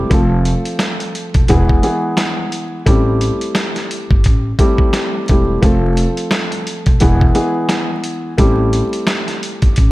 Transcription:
0.10 0.52 F1 loud
0.10 1.48 F3 medium
0.10 1.48 A3 medium
0.10 1.48 C4 medium
0.10 1.49 F4 medium
0.10 1.49 A4 loud
0.10 kick loud
0.10 closed hi-hat medium
0.45 closed hi-hat medium
0.65 closed hi-hat medium
0.79 snare loud
0.79 closed hi-hat medium
1.00 closed hi-hat medium
1.15 closed hi-hat medium
1.34 1.46 E1 medium
1.34 kick medium
1.34 closed hi-hat medium
1.48 1.76 E1 loud
1.48 1.81 E3 loud
1.48 1.81 G#3 medium
1.48 1.81 B3 medium
1.48 1.81 E4 medium
1.48 1.81 G#4 loud
1.48 kick medium
1.48 closed hi-hat medium
1.69 kick medium
1.82 2.79 E3 medium
1.82 2.80 G#3 medium
1.82 2.80 B3 medium
1.82 2.80 E4 medium
1.82 2.80 G#4 loud
1.82 closed hi-hat medium
2.17 snare loud
2.17 snare medium
2.17 closed hi-hat loud
2.52 closed hi-hat medium
2.86 3.28 A1 loud
2.86 4.47 G3 medium
2.86 4.47 A3 medium
2.86 4.48 C4 medium
2.86 4.48 E4 medium
2.86 4.48 G4 loud
2.86 kick loud
2.86 closed hi-hat medium
3.21 closed hi-hat medium
3.41 closed hi-hat medium
3.55 snare loud
3.55 closed hi-hat medium
3.76 snare soft
3.76 closed hi-hat medium
3.91 closed hi-hat medium
4.11 4.21 G1 medium
4.11 kick medium
4.24 4.52 A1 medium
4.24 kick medium
4.24 closed hi-hat medium
4.59 5.23 G3 loud
4.59 5.24 A3 medium
4.59 5.24 C4 medium
4.59 5.24 E4 medium
4.59 5.24 G4 loud
4.59 kick loud
4.59 closed hi-hat medium
4.78 kick loud
4.93 snare loud
4.93 snare medium
4.93 closed hi-hat loud
5.28 5.55 E1 loud
5.28 5.61 G3 medium
5.28 5.60 A3 medium
5.28 5.60 C4 medium
5.28 5.61 E4 medium
5.28 5.61 G4 medium
5.28 kick medium
5.28 closed hi-hat medium
5.61 6.04 F1 loud
5.61 7.00 F3 medium
5.61 7.00 A3 medium
5.61 7.00 C4 medium
5.61 7.00 F4 medium
5.61 7.01 A4 loud
5.61 kick loud
5.61 closed hi-hat medium
5.97 closed hi-hat medium
6.17 closed hi-hat medium
6.31 snare loud
6.31 closed hi-hat medium
6.52 closed hi-hat medium
6.67 closed hi-hat medium
6.86 6.97 E1 medium
6.86 kick medium
6.86 closed hi-hat medium
7.00 7.28 E1 loud
7.00 7.33 E3 loud
7.00 7.33 G#3 medium
7.00 7.33 B3 medium
7.00 7.33 E4 medium
7.00 7.33 G#4 loud
7.00 kick medium
7.00 closed hi-hat medium
7.21 kick medium
7.34 8.31 E3 medium
7.34 8.31 G#3 medium
7.34 8.32 B3 medium
7.34 8.32 E4 medium
7.34 8.32 G#4 loud
7.34 closed hi-hat medium
7.69 snare loud
7.69 snare medium
7.69 closed hi-hat loud
8.04 closed hi-hat medium
8.38 8.80 A1 loud
8.38 9.91 G3 loud
8.38 9.91 A3 medium
8.38 9.91 C4 medium
8.38 9.91 E4 medium
8.38 9.91 G4 loud
8.38 kick loud
8.38 closed hi-hat medium
8.73 closed hi-hat medium
8.93 closed hi-hat medium
9.07 snare loud
9.07 snare medium
9.07 closed hi-hat medium
9.28 snare soft
9.28 closed hi-hat medium
9.43 closed hi-hat medium
9.62 9.73 G1 medium
9.62 kick medium
9.62 closed hi-hat medium
9.76 9.91 A1 medium
9.76 kick medium
9.76 closed hi-hat medium

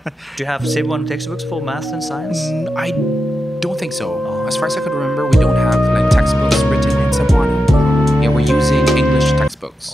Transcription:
0.59 2.92 B2 medium
0.59 2.94 B3 medium
0.64 2.95 D#4 medium
0.64 2.96 A#4 medium
0.68 2.97 C#5 medium
1.84 2.24 F#5 medium
2.23 2.63 D#5 medium
2.62 3.02 C#5 medium
2.94 5.28 D3 medium
2.94 5.29 A3 soft
2.99 5.30 E4 soft
2.99 5.31 F#4 soft
2.99 3.78 C5 medium
3.04 5.32 C5 medium
3.79 5.38 C5 medium
5.33 6.08 B1 loud
5.33 6.39 B2 medium
5.33 7.66 B3 medium
5.33 6.39 B3 medium
5.33 7.66 D#4 medium
5.33 6.40 D#4 medium
5.33 7.66 A#4 medium
5.33 6.40 A#4 medium
5.33 6.54 D#5 medium
5.33 kick loud
5.33 closed hi-hat medium
5.37 5.42 C5 medium
5.43 6.44 C#5 medium
5.72 closed hi-hat soft
6.11 7.26 C#2 medium
6.11 kick medium
6.11 closed hi-hat medium
6.51 7.57 B2 medium
6.51 7.57 B3 medium
6.51 7.58 D#4 medium
6.51 7.58 A#4 medium
6.51 7.14 C#5 medium
6.51 snare loud
6.51 closed hi-hat medium
6.56 7.59 C#5 medium
6.90 closed hi-hat medium
7.12 7.30 B4 medium
7.29 7.65 B1 medium
7.29 7.72 A#4 medium
7.29 kick medium
7.29 closed hi-hat medium
7.68 9.48 D2 loud
7.68 8.74 D3 medium
7.68 9.48 D3 medium
7.68 9.48 C4 medium
7.68 8.75 C4 medium
7.68 9.48 E4 medium
7.68 8.75 E4 medium
7.68 7.77 F4 medium
7.68 9.48 F#4 medium
7.68 8.21 A4 medium
7.68 kick loud
7.68 closed hi-hat medium
7.74 8.77 D5 medium
7.79 8.79 F#4 medium
8.07 closed hi-hat soft
8.47 9.48 C5 loud
8.47 closed hi-hat medium
8.86 9.48 D3 medium
8.86 9.48 C4 medium
8.86 9.48 E4 medium
8.86 9.48 F#4 medium
8.86 snare loud
8.86 closed hi-hat medium
8.91 9.48 D5 medium
9.26 closed hi-hat medium

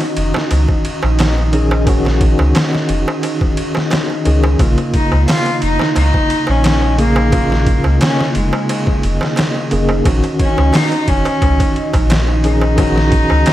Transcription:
0.00 1.49 D#3 medium
0.00 1.49 C#4 medium
0.00 4.58 D#4 medium
0.00 1.50 F#4 medium
0.00 4.59 D#5 medium
0.00 ride soft
0.00 darbuka tek soft
0.17 0.33 F1 medium
0.17 ride medium
0.34 snare medium
0.34 darbuka tek medium
0.51 0.67 C#2 loud
0.51 ride medium
0.51 darbuka tek medium
0.68 kick medium
0.68 darbuka tek soft
0.85 ride medium
1.03 2.36 A#1 loud
1.03 darbuka tek medium
1.19 snare loud
1.19 ride medium
1.19 darbuka tek medium
1.38 darbuka tek soft
1.52 1.83 D#3 medium
1.52 1.83 C#4 medium
1.52 1.84 G#4 medium
1.52 ride medium
1.71 darbuka tek medium
1.86 4.21 D#3 medium
1.86 4.22 C#4 medium
1.86 4.23 F#4 loud
1.86 kick loud
1.86 ride medium
1.86 darbuka tek medium
2.05 snare soft
2.05 darbuka tek soft
2.21 kick medium
2.21 ride medium
2.39 2.53 C#2 loud
2.39 darbuka tek medium
2.55 snare loud
2.55 ride medium
2.55 darbuka tek medium
2.73 snare medium
2.73 darbuka tek soft
2.89 3.05 F1 medium
2.89 ride medium
3.08 darbuka tek medium
3.23 ride medium
3.23 darbuka tek medium
3.41 kick medium
3.41 darbuka tek soft
3.57 ride medium
3.75 snare soft
3.75 darbuka tek medium
3.91 snare loud
3.91 ride medium
3.91 darbuka tek medium
4.10 darbuka tek soft
4.25 4.56 C#2 medium
4.25 4.56 D#3 medium
4.25 4.56 C#4 medium
4.25 4.57 G#4 medium
4.25 ride medium
4.44 darbuka tek medium
4.59 4.76 A#1 loud
4.59 6.94 C#3 medium
4.59 6.95 A#3 medium
4.59 13.53 D#4 medium
4.59 6.96 F4 medium
4.59 13.53 D#5 medium
4.59 kick loud
4.59 ride medium
4.59 darbuka tek medium
4.78 ride soft
4.78 darbuka tek soft
4.94 5.26 D#4 medium
4.94 kick medium
4.94 ride medium
5.12 5.26 C#2 loud
5.12 darbuka tek medium
5.28 5.60 F4 loud
5.28 snare loud
5.28 open hi-hat medium
5.28 darbuka tek medium
5.46 ride soft
5.46 darbuka tek soft
5.62 5.78 F1 medium
5.62 5.94 D#4 loud
5.62 ride medium
5.79 snare medium
5.79 darbuka tek medium
5.96 6.12 C#2 loud
5.96 6.51 D#4 loud
5.96 ride medium
5.96 darbuka tek medium
6.14 kick medium
6.14 darbuka tek soft
6.30 ride medium
6.47 7.81 A#1 loud
6.47 6.99 C#4 loud
6.47 darbuka tek medium
6.64 snare loud
6.64 ride medium
6.64 darbuka tek medium
6.81 darbuka tek soft
6.98 7.28 C#3 medium
6.98 7.29 A#3 medium
6.98 7.97 A#3 loud
6.98 7.29 G#4 medium
6.98 ride medium
7.16 darbuka tek medium
7.31 9.66 C#3 medium
7.31 9.67 A#3 medium
7.31 9.68 F4 medium
7.31 kick loud
7.31 ride medium
7.31 darbuka tek medium
7.50 snare soft
7.50 darbuka tek soft
7.67 kick loud
7.67 ride medium
7.84 7.99 C#2 loud
7.84 darbuka tek medium
8.01 8.33 C#4 loud
8.01 snare loud
8.01 ride medium
8.01 darbuka tek medium
8.20 snare medium
8.20 darbuka tek soft
8.35 8.51 F1 medium
8.35 9.34 G#3 medium
8.35 ride medium
8.53 darbuka tek medium
8.69 ride medium
8.69 darbuka tek medium
8.86 kick medium
8.86 darbuka tek soft
9.03 9.19 F1 loud
9.03 ride medium
9.21 snare soft
9.21 darbuka tek medium
9.36 snare loud
9.36 ride medium
9.36 darbuka tek medium
9.55 darbuka tek soft
9.71 10.02 F1 medium
9.71 10.01 C#3 medium
9.71 10.02 A#3 medium
9.71 10.02 G#4 medium
9.71 ride medium
9.89 darbuka tek medium
10.04 10.21 A#1 loud
10.04 12.39 D#3 medium
10.04 12.40 C#4 medium
10.04 12.41 F#4 medium
10.04 kick loud
10.04 ride medium
10.04 darbuka tek medium
10.23 ride soft
10.23 darbuka tek soft
10.39 10.76 C#4 loud
10.39 kick medium
10.39 ride medium
10.58 10.72 C#2 loud
10.58 darbuka tek medium
10.73 11.10 D#4 loud
10.73 snare loud
10.73 open hi-hat medium
10.73 darbuka tek medium
10.91 ride soft
10.91 darbuka tek soft
11.08 11.24 F1 medium
11.08 12.10 C#4 loud
11.08 kick medium
11.08 ride medium
11.25 ride soft
11.25 darbuka tek medium
11.42 11.58 C#2 loud
11.42 kick medium
11.42 ride medium
11.42 darbuka tek medium
11.60 kick medium
11.60 ride medium
11.60 darbuka tek soft
11.76 ride soft
11.93 13.27 A#1 loud
11.93 kick medium
11.93 ride medium
11.93 darbuka tek medium
12.10 snare loud
12.10 ride medium
12.10 darbuka tek medium
12.28 darbuka tek soft
12.44 12.74 D#3 medium
12.44 12.74 C#4 medium
12.44 13.53 D#4 loud
12.44 12.75 G#4 medium
12.44 ride medium
12.61 darbuka tek medium
12.76 13.53 D#3 medium
12.76 13.53 C#4 medium
12.76 13.53 F#4 loud
12.76 kick loud
12.76 ride medium
12.76 darbuka tek medium
12.96 snare soft
12.96 darbuka tek soft
13.12 kick loud
13.12 ride medium
13.30 13.45 C#2 loud
13.30 darbuka tek medium
13.46 snare loud
13.46 ride medium
13.46 darbuka tek medium

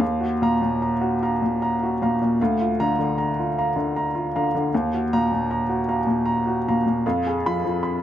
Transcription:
0.00 2.35 D#2 medium
0.00 0.32 F5 medium
0.21 0.53 F#4 medium
0.42 0.60 A#2 medium
0.42 0.59 F5 medium
0.42 0.60 A#5 medium
0.62 0.93 A#2 medium
0.82 1.13 A#5 medium
1.01 1.33 F#4 medium
1.23 1.40 F5 medium
1.23 1.40 A#5 medium
1.42 1.73 A#2 soft
1.62 1.93 A#5 medium
1.83 2.13 F#4 medium
2.02 2.20 A#2 medium
2.02 2.19 F5 soft
2.02 2.19 A#5 medium
2.22 2.40 A#2 medium
2.41 4.69 D2 medium
2.41 2.71 F5 medium
2.61 2.90 F4 soft
2.80 2.97 D3 soft
2.80 2.96 F5 soft
2.80 2.96 A#5 medium
2.99 3.29 D3 medium
3.18 3.48 A#5 medium
3.39 3.69 F4 soft
3.58 3.75 F5 soft
3.58 3.75 A#5 medium
3.76 4.07 D3 soft
3.96 4.27 A#5 medium
4.15 4.45 F4 medium
4.36 4.53 D3 medium
4.36 4.52 F5 medium
4.36 4.52 A#5 medium
4.55 4.73 D3 medium
4.74 7.01 D#2 medium
4.74 5.04 F5 medium
4.94 5.23 F#4 medium
5.13 5.31 A#2 medium
5.13 5.29 F5 medium
5.13 5.29 A#5 medium
5.32 5.62 A#2 medium
5.51 5.81 A#5 medium
5.69 6.00 F#4 medium
5.89 6.06 F5 medium
5.89 6.06 A#5 medium
6.07 6.38 A#2 medium
6.26 6.57 A#5 medium
6.47 6.77 F#4 medium
6.68 6.85 A#2 medium
6.68 6.84 F5 medium
6.68 6.84 A#5 medium
6.86 7.05 A#2 medium
7.06 8.03 F2 medium
7.06 7.36 F5 medium
7.27 7.56 G#4 medium
7.46 7.63 F3 medium
7.46 7.62 F5 medium
7.46 7.62 B5 medium
7.65 7.94 F3 medium
7.83 8.03 B5 medium

